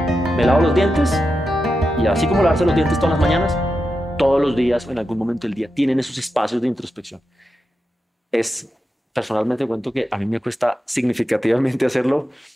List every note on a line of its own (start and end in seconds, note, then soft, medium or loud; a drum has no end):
0.00 0.48 F3 medium
0.00 1.19 C4 medium
0.00 0.25 F4 medium
0.00 0.53 A4 medium
0.00 0.83 A#4 medium
0.08 0.38 F2 medium
0.08 0.66 D#5 medium
0.25 1.77 F4 medium
0.25 calabash click medium
0.43 0.88 D#2 loud
0.43 1.10 D#3 medium
0.43 calabash thump medium
0.43 calabash click soft
0.60 0.94 D5 medium
0.77 1.81 D#4 medium
0.77 calabash click soft
0.94 1.46 D#2 medium
0.94 1.88 D5 medium
0.94 calabash click soft
1.11 2.67 D#3 medium
1.11 calabash thump medium
1.30 calabash click soft
1.46 1.91 A#1 medium
1.46 2.88 G4 medium
1.46 calabash click soft
1.64 2.15 A#3 medium
1.64 calabash click medium
1.82 2.92 D#4 medium
1.82 calabash thump medium
1.82 calabash click soft
1.98 2.28 D#2 medium
2.16 4.09 A#3 medium
2.33 2.64 A#1 medium
2.33 3.65 A4 medium
2.33 calabash thump soft
2.51 calabash thump soft
2.68 2.84 D2 medium
2.68 3.25 D#3 medium
2.68 calabash thump soft
2.85 3.01 D#2 medium
2.85 3.97 D5 medium
2.85 calabash click medium
3.03 3.18 F2 medium
3.03 4.65 D#4 medium
3.03 calabash click medium
3.21 7.45 F1 medium
3.21 7.48 F3 medium
3.21 7.50 F4 medium
3.21 calabash thump medium
3.29 7.52 F5 medium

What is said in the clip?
Me lavo los dientes y así como lavarse los dientes todas las mañanas, todos los días o en algún momento del día tienen esos espacios de introspección. Es personalmente cuento que a mí me cuesta significativamente hacerlo.